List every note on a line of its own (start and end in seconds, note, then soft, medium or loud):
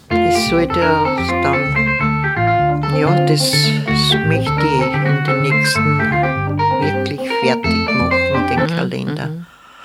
0.10 0.38 F1 medium
0.10 0.23 A3 medium
0.10 0.33 F4 medium
0.35 0.47 A3 medium
0.35 0.57 G4 medium
0.46 0.64 C2 medium
0.58 0.70 C4 medium
0.70 1.06 F1 medium
0.70 0.81 A4 medium
0.81 0.94 D4 medium
0.81 1.04 A#4 medium
1.05 1.17 C4 medium
1.05 1.17 A4 medium
1.18 1.54 F2 medium
1.18 1.28 G4 medium
1.29 1.41 C4 medium
1.29 1.51 F4 medium
1.53 1.65 C4 medium
1.53 1.75 A4 medium
1.66 1.92 C#2 medium
1.76 1.88 A3 medium
1.76 1.86 C5 medium
1.87 1.99 C5 medium
1.99 2.27 D2 medium
1.99 2.13 A3 medium
1.99 2.22 A4 medium
2.24 2.35 G4 medium
2.36 2.54 A1 medium
2.36 2.46 F4 medium
2.47 2.69 F4 medium
2.58 2.94 D2 medium
2.69 2.82 D4 medium
2.83 3.05 A4 medium
2.93 3.05 C4 medium
3.05 3.41 D3 medium
3.05 3.29 F4 medium
3.16 3.29 C4 medium
3.40 3.53 C4 medium
3.53 3.79 D3 medium
3.53 3.76 A4 medium
3.64 3.76 A3 medium
3.86 4.16 D2 medium
3.86 3.99 A3 medium
3.86 4.10 F#4 medium
4.10 4.22 A3 medium
4.10 4.34 G4 medium
4.23 4.41 A1 medium
4.33 4.46 C4 medium
4.46 4.82 D2 medium
4.46 4.58 A4 medium
4.57 4.69 D4 medium
4.57 4.81 A#4 medium
4.79 4.92 C4 medium
4.79 4.93 A4 medium
4.93 5.29 D3 medium
4.93 5.05 G4 medium
5.02 5.15 C4 medium
5.02 5.28 F#4 medium
5.28 5.40 C4 medium
5.28 5.51 A4 medium
5.40 5.67 D3 medium
5.51 5.64 A3 medium
5.51 5.63 C5 medium
5.64 5.75 C5 medium
5.75 6.02 G1 medium
5.75 5.88 A3 medium
5.75 5.98 A4 medium
5.99 6.11 A3 medium
5.99 6.11 G4 medium
6.11 6.29 D2 medium
6.11 6.23 F4 medium
6.22 6.35 C4 medium
6.22 6.46 G4 medium
6.35 6.71 G1 medium
6.47 6.59 D4 medium
6.59 6.81 A#4 medium
6.71 6.83 C4 medium
6.82 7.08 G2 medium
6.82 7.05 G4 medium
6.94 7.06 C4 medium
7.18 7.30 C4 medium
7.30 7.52 A#4 medium
7.42 7.54 A#3 medium
7.64 7.82 F2 loud
7.64 7.77 A3 medium
7.64 7.86 A4 medium
7.88 8.00 A3 medium
7.88 8.10 D5 medium
8.00 8.61 F2 medium
8.11 8.24 C4 medium
8.11 8.33 C5 medium
8.34 8.46 D4 medium
8.34 8.57 G4 medium
8.58 8.66 C4 medium
8.58 8.66 A4 medium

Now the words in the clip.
ich sollte dann, ja, das möchte ich in den nächsten wirklich fertig machen, den Mhm, Kalender.